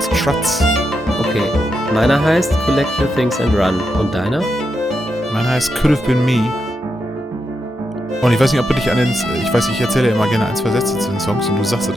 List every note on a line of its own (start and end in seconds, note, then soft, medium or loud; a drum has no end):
0.00 0.56 A1 medium
0.00 0.23 A3 soft
0.00 0.23 C4 medium
0.00 0.23 E4 medium
0.00 0.11 C5 medium
0.00 0.12 C5 medium
0.00 0.13 C5 medium
0.04 bodhran medium
0.11 0.44 E2 medium
0.11 0.28 B4 medium
0.11 0.29 B4 medium
0.11 bodhran medium
0.28 0.44 A3 medium
0.28 0.44 C4 soft
0.28 0.45 E4 medium
0.28 0.42 B4 medium
0.28 0.44 B4 medium
0.28 0.61 B4 medium
0.28 bodhran soft
0.42 0.58 A3 soft
0.42 0.57 C4 medium
0.42 0.58 E4 medium
0.42 0.50 A4 medium
0.42 0.59 A4 medium
0.42 bodhran medium
0.59 1.52 D1 medium
0.59 0.92 D2 medium
0.59 0.77 F5 loud
0.59 0.76 F5 medium
0.59 0.78 F5 loud
0.59 bodhran loud
0.76 0.91 A3 medium
0.76 0.90 D4 soft
0.76 0.91 F4 medium
0.76 0.94 D5 medium
0.76 0.93 D5 medium
0.76 0.92 D5 medium
0.76 bodhran soft
0.92 1.18 A3 medium
0.92 1.18 D4 soft
0.92 1.19 F4 medium
0.92 1.08 C5 medium
0.92 1.08 C5 loud
0.92 bodhran medium
1.07 1.39 A1 medium
1.07 1.24 D5 medium
1.07 1.26 D5 medium
1.07 1.28 D5 medium
1.07 bodhran medium
1.24 1.37 A3 medium
1.24 1.37 D4 medium
1.24 1.38 F4 medium
1.24 1.41 C5 medium
1.24 1.39 C5 medium
1.24 1.41 C5 loud
1.24 bodhran medium
1.39 1.65 A3 medium
1.39 1.65 D4 soft
1.39 1.66 F4 medium
1.39 1.56 D5 medium
1.39 1.55 D5 medium
1.39 bodhran medium
1.53 2.46 D1 medium
1.53 1.86 D2 medium
1.53 1.72 B4 medium
1.53 1.73 B4 medium
1.53 1.72 B4 medium
1.53 bodhran medium
1.71 1.85 A3 medium
1.71 1.85 D4 soft
1.71 1.86 F4 soft
1.71 1.88 A4 medium
1.71 1.87 A4 medium
1.71 bodhran medium
1.86 2.13 A3 medium
1.86 2.13 D4 soft
1.86 2.14 F4 medium
1.86 2.05 C5 medium
1.86 2.03 C5 medium
1.86 2.02 C5 medium
1.86 bodhran medium
1.95 bodhran medium
2.02 2.34 A1 medium
2.02 2.21 D5 medium
2.02 2.19 D5 medium
2.02 bodhran medium
2.19 2.33 A3 medium
2.19 2.34 D4 medium
2.19 2.34 F4 medium
2.19 2.36 B4 medium
2.19 2.34 B4 medium
2.19 2.39 B4 medium
2.19 bodhran soft
2.34 2.47 A3 soft
2.34 2.48 D4 medium
2.34 2.48 F4 medium
2.34 2.49 C5 medium
2.34 2.51 C5 medium
2.34 2.52 C5 medium
2.34 bodhran medium
2.49 2.83 C2 medium
2.49 2.82 D5 medium
2.49 2.83 D5 medium
2.49 2.67 D5 medium
2.49 bodhran medium
2.67 2.82 C4 medium
2.67 2.82 D4 soft
2.67 2.82 E4 medium
2.67 2.82 E5 medium
2.67 bodhran soft
2.82 3.09 C4 medium
2.82 3.10 D4 medium
2.82 3.10 E4 medium
2.82 2.97 D5 medium
2.82 2.98 D5 medium
2.82 3.01 D5 loud
2.82 bodhran medium
2.98 3.30 G1 medium
2.98 3.15 C5 medium
2.98 3.33 C5 medium
2.98 3.31 C5 medium
2.98 bodhran medium
3.15 3.29 C4 soft
3.15 3.29 D4 soft
3.15 3.30 E4 medium
3.15 3.30 D5 medium
3.15 bodhran medium
3.31 3.43 C4 medium
3.31 3.43 D4 soft
3.31 3.44 E4 soft
3.31 3.48 E5 medium
3.31 3.46 E5 medium
3.31 3.47 E5 medium
3.31 bodhran medium
3.46 4.39 D1 medium
3.46 3.79 D2 medium
3.46 4.12 D5 medium
3.46 4.08 D5 medium
3.46 3.65 D5 medium
3.46 bodhran medium
3.64 3.77 A3 soft
3.64 3.78 D4 soft
3.64 3.78 F4 soft
3.64 3.69 E5 medium
3.64 bodhran medium
3.69 3.84 D5 medium
3.79 4.05 A3 soft
3.79 4.05 D4 soft
3.79 4.05 F4 medium
3.79 bodhran medium
3.86 3.90 C5 soft
3.86 bodhran medium
3.91 4.26 A1 medium
3.91 4.11 D5 medium
3.91 bodhran medium
4.12 4.26 A3 medium
4.12 4.27 D4 medium
4.12 4.27 F4 medium
4.12 bodhran soft
4.26 4.40 A3 soft
4.26 4.40 D4 soft
4.26 4.40 F4 medium
4.26 bodhran medium
4.40 4.74 D2 medium
4.40 4.62 B4 loud
4.40 4.60 B4 medium
4.59 4.72 A3 medium
4.59 4.73 D4 soft
4.59 4.73 F4 medium
4.59 4.75 A4 medium
4.73 5.00 A3 medium
4.73 5.00 D4 soft
4.73 5.01 F4 medium
4.73 4.92 C5 medium
4.73 4.91 C5 medium
4.90 5.22 A1 medium
4.90 5.09 D5 medium
5.05 5.21 A3 medium
5.05 5.21 D4 soft
5.05 5.21 F4 soft
5.05 5.23 C5 loud
5.05 5.24 C5 medium
5.22 5.49 A3 soft
5.22 5.49 D4 soft
5.22 5.49 F4 medium
5.22 5.39 D5 medium
5.22 5.42 D5 medium
5.37 5.70 D2 medium
5.37 5.87 F5 medium
5.37 5.58 F5 loud
5.55 5.69 A3 soft
5.55 5.70 D4 soft
5.55 5.70 F4 soft
5.55 5.73 E5 medium
5.70 5.97 A3 medium
5.70 5.97 D4 soft
5.70 5.97 F4 medium
5.70 5.87 D5 medium
5.85 6.17 A1 medium
5.85 6.05 C5 loud
5.85 6.04 C5 medium
6.03 6.16 A3 soft
6.03 6.16 D4 soft
6.03 6.17 F4 soft
6.03 6.35 B4 medium
6.17 6.44 A3 medium
6.17 6.44 D4 medium
6.17 6.45 F4 medium
6.33 6.66 D2 medium
6.33 6.68 A4 medium
6.33 6.70 A4 medium
6.52 6.65 A3 medium
6.52 6.66 D4 soft
6.52 6.66 F4 medium
6.67 6.93 A3 soft
6.67 6.93 D4 soft
6.67 6.93 F4 medium
6.82 7.14 A1 medium
7.00 7.14 A3 medium
7.00 7.14 D4 soft
7.00 7.15 F4 medium
7.15 7.41 A3 soft
7.15 7.42 D4 soft
7.15 7.42 F4 medium
7.31 7.62 D2 medium
7.47 7.60 A3 soft
7.47 7.61 D4 soft
7.47 7.61 F4 soft
7.62 7.88 A3 medium
7.62 7.89 D4 soft
7.62 7.89 F4 medium
7.78 8.10 A1 medium
7.94 8.08 A3 medium
7.94 8.08 D4 soft
7.94 8.08 F4 medium
8.09 8.22 A3 medium
8.09 8.22 D4 soft
8.09 8.22 F4 medium
8.09 8.25 C5 medium
8.09 8.27 C5 medium
8.23 8.58 E2 medium
8.23 8.40 B4 loud
8.23 8.43 B4 medium
8.41 8.57 G3 soft
8.41 8.58 B3 soft
8.41 8.58 E4 medium
8.41 8.73 D5 loud
8.41 8.75 D5 medium
8.59 8.85 G3 soft
8.59 8.85 B3 soft
8.59 8.85 E4 medium
8.71 9.06 B1 medium
8.71 9.07 E5 loud
8.71 9.04 E5 medium
8.92 9.06 G3 medium
8.92 9.07 B3 soft
8.92 9.07 E4 medium
9.05 9.33 G3 soft
9.05 9.34 B3 soft
9.05 9.34 E4 medium
9.05 9.21 F5 loud
9.05 9.22 F5 medium
9.20 9.54 E2 medium
9.20 9.37 E5 loud
9.20 9.33 E5 medium
9.35 9.43 F5 medium
9.40 9.53 G3 soft
9.40 9.53 B3 soft
9.40 9.53 E4 soft
9.40 9.52 E5 medium
9.45 9.70 E5 loud
9.52 9.81 G3 soft
9.52 9.81 B3 soft
9.52 9.81 E4 medium
9.52 9.70 D5 loud
9.69 10.02 B1 medium
9.69 9.85 E5 loud
9.84 10.01 D5 loud
9.88 10.02 G3 medium
9.88 10.02 B3 soft
9.88 10.02 E4 medium
9.88 10.04 D5 medium
9.99 10.17 C5 medium
10.03 10.29 G3 medium
10.03 10.29 B3 soft
10.03 10.30 E4 medium
10.15 10.50 E2 medium
10.15 10.35 B4 loud
10.20 10.37 B4 medium
10.33 10.51 G3 soft
10.33 10.51 A4 medium
10.33 10.50 A4 medium
10.37 10.52 B3 soft
10.37 10.52 E4 medium
10.50 10.78 G3 soft
10.50 10.79 B3 soft
10.50 10.79 E4 medium
10.50 10.62 G4 medium
10.50 10.65 G4 medium
10.63 10.94 G4 medium
10.63 11.00 G4 medium
10.69 10.99 B1 medium
10.84 10.99 G3 soft
10.84 10.99 B3 soft
10.84 11.00 E4 medium
10.95 11.11 B4 medium
10.99 11.26 G3 soft
10.99 11.26 B3 soft
10.99 11.27 E4 medium
10.99 11.14 B4 medium
11.11 11.30 A4 medium
11.11 11.32 A4 medium
11.16 11.47 E2 medium
11.28 11.47 G4 medium
11.33 11.46 G3 soft
11.33 11.46 B3 soft
11.33 11.47 E4 soft
11.33 11.65 G4 medium
11.45 11.74 G3 medium
11.45 11.74 B3 soft
11.45 11.74 E4 medium
11.45 11.60 A4 medium
11.59 11.91 B4 medium
11.63 11.95 B1 medium
11.63 11.79 B4 medium
11.80 11.95 G3 soft
11.80 11.95 B3 soft
11.80 11.95 E4 medium
11.80 11.95 C5 medium
11.91 11.95 B4 medium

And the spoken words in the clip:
Struts. Okay. Meiner heißt Collect Your Things and Run. Und deiner? Mein heißt Could Have Been Me. Und ich weiß nicht, ob du dich an den, ich weiß, ich erzähle ja immer gerne ein, zwei Sätze zu den Songs und du sagst es